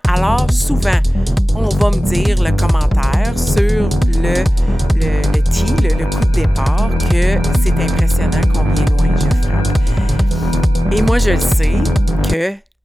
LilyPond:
<<
  \new Staff \with { instrumentName = "Synth drone" } { \clef bass \time 4/4 \key e \phrygian \tempo 4 = 136 <e b>1~ | <e b>1~ | <e b>1~ | <e b>1~ |
<e b>1~ | <e b>1~ | <e b>1 | }
  \new Staff \with { instrumentName = "Synth arpeggio sound" } { \clef bass \time 4/4 \key e \phrygian e16 e16 g16 d16 b16 r16 e16 r16 e16 r16 g16 d16 g16 e16 r16 d16 | e16 e16 g16 d16 b16 r16 e16 r16 e16 r16 g16 d16 g16 e16 r16 d16 | e16 e16 g16 d16 b16 r16 e16 r16 e16 r16 g16 d16 g16 e16 r16 d16 | r16 e16 g16 d16 b16 r16 e16 r16 e16 r16 e16 e16 e16 g16 r16 e16 |
e16 e16 g16 d16 b16 r16 e16 r16 e16 r16 g16 d16 g16 e16 r16 d16 | e16 e16 g16 d16 b16 r16 e16 r16 e16 r16 g16 d16 g16 e16 r16 d16 | e16 e16 g16 d16 b16 r16 e16 r16 e16 r16 g16 d16 g16 e16 r16 d16 | }
  \new Staff \with { instrumentName = "Detuned saw bass" } { \clef bass \time 4/4 \key e \phrygian r16 e,,16 e,,16 e,,16 r16 f,,16 f,,16 f,,16 r16 e,,16 e,,16 e,,16 r16 g,,16 g,,16 g,,16 | r16 e,,16 e,,16 e,,16 r16 g,,16 g,,16 g,,16 r16 a,,16 a,,16 a,,16 r16 e,,16 e,,16 e,,16 | r16 e,,16 e,,16 e,,16 r16 f,,16 f,,16 f,,16 r16 e,,16 e,,16 e,,16 r16 g,,16 g,,16 g,,16 | r16 e,,16 e,,16 e,,16 r16 g,,16 g,,16 g,,16 r16 a,,16 g,,16 g,,16 r16 e,,16 e,,16 e,,16 |
r16 e,,16 e,,16 e,,16 r16 f,,16 f,,16 f,,16 r16 e,,16 e,,16 e,,16 r16 g,,16 g,,16 g,,16 | r16 e,,16 e,,16 e,,16 r16 g,,16 g,,16 g,,16 r16 a,,16 a,,16 a,,16 r16 e,,16 e,,16 e,,16 | r16 e,,16 e,,16 e,,16 r16 f,,16 f,,16 f,,16 r16 e,,16 e,,16 e,,16 r16 g,,16 g,,16 g,,16 | }
  \new DrumStaff \with { instrumentName = "Drums" } \drummode { \time 4/4 <hh bd>16 hh8 hh16 <hh bd>16 hh8 hh16 <hh bd>16 hh8 hh16 <hh bd>16 hh8 hh16 | <hh bd>16 hh8 hh16 <hh bd>16 hh8 hh16 <hh bd>16 hh16 bd16 hh16 <hh bd>16 hh8 hh16 | <hh bd>16 hh8 hh16 <hh bd>16 hh8 hh16 <hh bd>16 hh8 hh16 <hh bd>16 hh8 hh16 | <hh bd>16 hh8 hh16 <hh bd>16 hh8 hh16 <hh bd>16 hh16 bd16 hh16 <hh bd>16 hh8 hh16 |
<hh bd>16 hh8 hh16 <hh bd>16 hh8 hh16 <hh bd>16 hh8 hh16 <hh bd>16 hh8 hh16 | <hh bd>16 hh8 hh16 <hh bd>16 hh8 hh16 <hh bd>16 hh16 bd16 hh16 <hh bd>16 hh8 hh16 | <hh bd>16 hh8 hh16 <hh bd>16 hh8 hh16 <hh bd>16 hh8 hh16 <hh bd>16 hh8 hh16 | }
>>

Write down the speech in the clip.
Alors, souvent, on va me dire le commentaire sur le, le, le tee, le coup de départ, que c'est impressionnant combien loin je frappe. Et moi, je le sais que